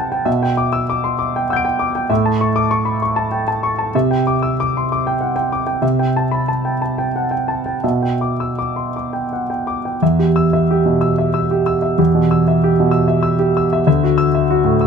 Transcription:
Already playing: C3 E5 F#5 G5 A5 B5
0.12 G5
0.25 B2 E5
0.43 G5
0.57 D6
0.73 E6
0.90 D6
1.04 C6
1.19 D6
1.36 G5
1.50 F#5 E6 G6
1.56 D7
1.65 G5
1.79 D6
1.95 G5
2.10 A2 E5
2.26 A5
2.41 C#6
2.56 D6
2.71 C#6
2.85 B5
3.02 C#6
3.16 A5
3.32 G5
3.48 A5
3.63 C#6
3.79 A5
3.95 C3 E5
4.11 G5
4.27 D6
4.42 E6
4.60 D6
4.77 C6
4.92 D6
5.07 G5
5.21 F#5
5.36 G5
5.52 D6
5.67 G5
5.82 C3 E5
5.99 G5
6.16 A5
6.31 B5
6.48 A5
6.65 G5
6.82 A5
6.98 G5
7.16 F#5
7.31 G5
7.48 A5
7.66 G5
7.84 B2 E5
8.02 G5
8.21 D6
8.40 E6
8.59 D6
8.76 C6
8.96 D6
9.13 G5
9.33 F#5
9.50 G5
9.67 D6
9.85 G5
10.02 E2 E5
10.19 G4
10.36 E6
10.53 E5
10.71 G4
10.86 B2
11.01 E6
11.18 E5
11.34 E6
11.51 G4
11.66 E6
11.82 E5
11.98 E2 G4
12.15 B2
12.31 E6
12.48 E5
12.64 G4
12.80 B2
12.91 E6
13.08 E5
13.23 E6
13.39 G4
13.57 E6
13.73 E5
13.87 D2 E5
14.03 F#4
14.18 E6
14.34 E5
14.50 F#4
14.64 A2
14.81 E6

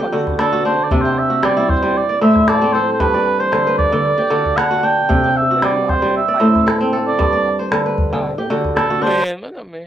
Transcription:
Already playing: C4 B4
0.00 G4
0.13 D3 F#4
0.27 calabash thump, calabash click
0.39 D4 A4, calabash click
0.53 F#4
0.65 D4 C5
0.84 D5
0.91 C3, calabash thump
1.02 G4 C5
1.19 E5
1.30 F#4
1.43 G3 D5, calabash click
1.57 E4, calabash click
1.69 C5, calabash thump
1.83 G3
1.98 D5
2.09 D5
2.22 A2 C5 E5
2.36 calabash thump, calabash click
2.48 A4 D5, calabash click
2.62 C4
2.73 A4 C5
2.92 C5
2.99 G2 B4, calabash thump
3.14 D5
3.39 C5, calabash click
3.52 D3, calabash click
3.67 B4, calabash click
3.78 D5, calabash thump
3.92 D3
4.05 calabash click
4.18 G4
4.30 D3 F#4, calabash click
4.45 calabash thump
4.56 D4 F#5, calabash click
4.71 F#4, calabash click
4.83 D4 G5
5.09 C3, calabash thump
5.24 G4
5.37 E5
5.51 F#4
5.62 G3 D5, calabash click
5.77 calabash click
5.89 C5, calabash thump
6.02 G3
6.17 E5
6.28 D5
6.40 A2 C5
6.55 calabash thump, calabash click
6.67 A4, calabash click
6.81 C4
6.93 A4
7.08 D5
7.19 G2, calabash thump
7.33 D5
7.59 C5
7.72 D3, calabash click
7.86 B4, calabash click
7.98 calabash thump
8.13 D3
8.38 G4
8.50 D3 F#4
8.65 calabash thump, calabash click
8.76 D4 A4, calabash click
8.90 F#4
9.02 D4 C5

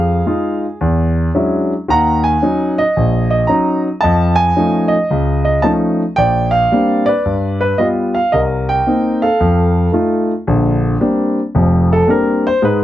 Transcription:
Already playing: F2 G#4 F5
0.26 G#3 D#4 F4
0.81 E2
1.35 F#3 G#3 C#4 D4 E4
1.88 D#2 D#3 F#5 A#5
2.24 G#5
2.42 F#3 C#4 D#4
2.78 D#5
2.97 A#1
3.30 D#5
3.47 F#3 C#4 D#4 A#5
4.01 F2 D#5 A5
4.36 G#5
4.56 F3 A3 C#4 D#4
4.88 D#5
5.11 C#2
5.45 D#5
5.62 F3 A3 C#4 D#4 A5
6.16 A#1 D5 G5
6.51 F5
6.72 G3 A#3 C4 D4
7.06 B4 D5
7.26 G2
7.61 B4
7.78 G3 B3 F4 D#5
8.15 F5
8.32 C2 A#4 D#5
8.69 G5
8.87 A#3 C4 D#4
9.22 A4 F5
9.40 F2
9.92 A3 D#4 F4
10.47 A#1 D3
11.00 G3 A#3 C4 D4
11.55 F1 F2
11.93 A4
12.07 G3 A#3 C4 D4 A#4
12.47 C5
12.62 G#2 G#3 B4

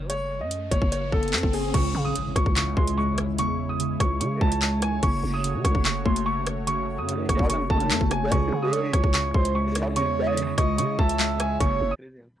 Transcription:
Already playing: F#1, riser
0.10 C#5, closed hi-hat
0.41 F#2 D#5
0.51 closed hi-hat
0.71 F#1 C#5, kick, closed hi-hat
0.82 F#1, kick
0.92 C#5, closed hi-hat
1.12 F#1 A4, kick
1.23 closed hi-hat
1.28 closed hi-hat
1.33 F#2, clap, closed hi-hat
1.38 closed hi-hat
1.43 F#1, kick
1.53 G#4, open hi-hat
1.74 C#2 C#3 G#3 E4 C#5 C#6, kick, closed hi-hat, crash, impact
1.95 C#3
2.05 D#6
2.15 C#3, closed hi-hat
2.36 C#2 C#6, kick, cross-stick, closed hi-hat
2.46 C#2, kick
2.56 C#3 C#6, clap, closed hi-hat
2.77 C#2 G#3 C6, kick
2.87 closed hi-hat
2.97 G#3 C#6
3.18 cross-stick, closed hi-hat
3.38 E2 C#3 C#6, closed hi-hat
3.69 D#6
3.80 C#3, closed hi-hat
4.00 C#2 C#6, kick, cross-stick, closed hi-hat
4.21 C#3 C#6, closed hi-hat
4.41 C#2 G#3 A5, kick
4.52 closed hi-hat
4.62 G#3, clap, closed hi-hat
4.82 G#5, cross-stick, closed hi-hat
5.03 F#1 C#3 A3 F#4 C#6, kick, closed hi-hat
5.23 F#1
5.34 D#6
5.44 C#3, closed hi-hat
5.54 C#3
5.65 C#2 C#6, kick, cross-stick, closed hi-hat
5.75 F#1, kick
5.85 C#3 C#6, clap, closed hi-hat
6.06 F#1 A3 C6, kick
6.16 closed hi-hat
6.26 A3 C#6
6.47 cross-stick, closed hi-hat
6.67 C#3 C#6, closed hi-hat
6.98 F#2 D#6
7.08 C#3, closed hi-hat
7.29 F#1 C#6, kick, cross-stick, closed hi-hat
7.39 F#1, kick
7.49 C#3 C#6, closed hi-hat
7.70 F#1 A3 A5, kick
7.80 closed hi-hat
7.91 F#2 A3, clap, closed hi-hat
8.01 F#1, kick
8.11 G#5, cross-stick, closed hi-hat
8.32 C#2 C#3 G#3 E4 G#4 C#6, kick, closed hi-hat
8.52 C#3
8.62 D#6
8.73 C#3 C#5, closed hi-hat
8.93 C#2 C#6, kick, cross-stick, closed hi-hat
9.04 C#2, kick
9.14 C#3 C#6, clap, closed hi-hat
9.34 C#2 G#3 C5 C6, kick
9.45 closed hi-hat
9.55 G#3 C#6
9.75 cross-stick, closed hi-hat
9.96 E2 C#3 C#5 C#6, closed hi-hat
10.27 D#6
10.37 C#3, closed hi-hat
10.58 C#2 D#5 C#6, kick, cross-stick, closed hi-hat
10.78 C#3 C#6, closed hi-hat
10.99 C#2 G#3 E5 A5, kick
11.09 closed hi-hat
11.19 G#3, clap, closed hi-hat
11.40 G#5, cross-stick, closed hi-hat
11.60 F#1 C#3 A3 F#4 C#5 C#6, kick, closed hi-hat
11.81 F#1
11.91 D#6

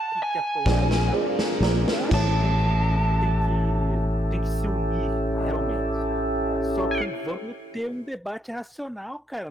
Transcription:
Already playing: A5
0.23 G#5
0.65 A#1 C4 D4 F4 G#4 A#4 C5 D5, kick, snare
0.91 snare
1.12 F4 G#4 C5 D5 F5
1.39 snare
1.60 A#1 F4 G#4 C5 D5 A#5, snare
1.88 snare
2.08 A1 E4 G4 B4, kick, crash
2.12 C#4 E4 G4 A4 C#5 A5

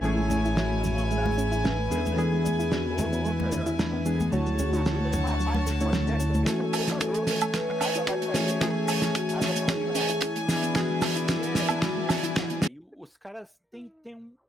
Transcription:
Already playing: A1 A3 E4 C#5 G#5
0.03 E3 G#3 A3 C#4 E4 G#4, cabasa
0.18 G#3
0.30 C#4, high conga, cabasa
0.45 E4, cabasa
0.57 C#4 F#4, snare, cabasa
0.72 A3
0.84 G#3, high conga, low conga, cabasa
0.98 A3, cabasa
1.11 G#3 G#4, cabasa
1.25 G#3, high conga
1.38 C#4, cabasa
1.52 E4, cabasa
1.64 C#4 B4, snare, high conga, cabasa
1.78 A3
1.91 E2 E3 G#3 B3 D4 G#4 B4, cabasa
2.05 B3, high conga, cabasa
2.12 A4
2.17 E3 G#3 B3 D4 G#4, cabasa
2.32 G#3
2.45 D4, high conga, cabasa
2.59 E4, cabasa
2.72 D4 F#4, snare, cabasa
2.86 B3
2.98 G#3 E4, high conga, low conga, cabasa
3.13 B3, cabasa
3.25 G#3, cabasa
3.40 G#3, high conga
3.52 D4, low conga, cabasa
3.66 E4, cabasa
3.79 D4, snare, high conga, cabasa
3.93 B3
4.05 E3 G#3 B3 D4 G#4, cabasa
4.20 B3, high conga, cabasa
4.32 D2 D3 F#3 A3 E4 F#4 C#5 A5, cabasa
4.46 F#3, cabasa
4.53 G#4
4.59 C#4 F#4, high conga, cabasa
4.73 D4, cabasa
4.86 C#4 E4, snare, cabasa
5.01 A3
5.12 F#3 D4, high conga, low conga, cabasa
5.27 A3, cabasa
5.39 F#3, cabasa
5.54 F#3, high conga
5.66 A4, snare, cabasa
5.80 D3 A3 C#4 E4 C#5, cabasa
5.93 F#3 E4, snare, high conga, cabasa
6.07 C#4, cabasa
6.20 C#4, cabasa
6.34 C#4, high conga, cabasa
6.46 E3 G#3 A3 C#4 F#4 A4 C#5 G#5, kick, snare, closed hi-hat, cabasa
6.61 G#3
6.73 C#4, kick, open hi-hat, cabasa, high woodblock
6.87 E4, snare, closed hi-hat, cabasa
7.00 C#4 A4, kick, closed hi-hat, cabasa
7.14 A3, closed hi-hat, cabasa
7.27 G#3, snare, open hi-hat, cabasa
7.41 A3, closed hi-hat, cabasa, high woodblock
7.54 G#3 B4, kick, snare, closed hi-hat, cabasa
7.68 G#3
7.81 C#4, open hi-hat, cabasa, high woodblock
7.95 E4, closed hi-hat, cabasa
8.07 C#4 F#4, kick, closed hi-hat, cabasa
8.22 A3, closed hi-hat
8.34 E3 G#3 A3 C#4 G#4, snare, open hi-hat, cabasa
8.48 A3, closed hi-hat, cabasa
8.61 E3 G#3 A3 C#4 G#4, kick, snare, closed hi-hat, cabasa
8.76 G#3
8.88 C#4, open hi-hat, cabasa, high woodblock
9.02 E4, snare, closed hi-hat, cabasa
9.15 C#4 F#4, kick, closed hi-hat, cabasa
9.29 A3, closed hi-hat, cabasa
9.41 G#3, snare, open hi-hat, cabasa
9.56 A3, closed hi-hat, cabasa
9.68 G#3 G#4, kick, snare, closed hi-hat, cabasa
9.83 G#3
9.95 C#4, open hi-hat, cabasa
10.09 E4, closed hi-hat, cabasa
10.21 C#4 E4, kick, closed hi-hat, cabasa
10.36 A3, closed hi-hat
10.48 E3 G#3 B3 D4 E4 G#4 B4 D5, snare, open hi-hat, cabasa
10.63 B3, closed hi-hat, cabasa
10.74 E3 G#3 B3 D4 F#4 G#4, kick, snare, closed hi-hat, cabasa
10.90 G#3
11.02 D4, kick, snare, open hi-hat, cabasa, high woodblock
11.16 E4, closed hi-hat, cabasa
11.28 D4 E4, kick, snare, closed hi-hat, cabasa
11.43 B3, closed hi-hat, cabasa
11.55 G#3, snare, open hi-hat, cabasa
11.69 B3, closed hi-hat, cabasa, high woodblock
11.82 G#3 F#4, kick, snare, closed hi-hat, cabasa
11.97 G#3
12.09 D4, snare, open hi-hat, cabasa, high woodblock
12.23 E4, closed hi-hat, cabasa
12.36 D4 E4, kick, snare, closed hi-hat, cabasa
12.50 B3, closed hi-hat
12.62 E3 G#3 B3 D4 G#4, snare, open hi-hat, cabasa

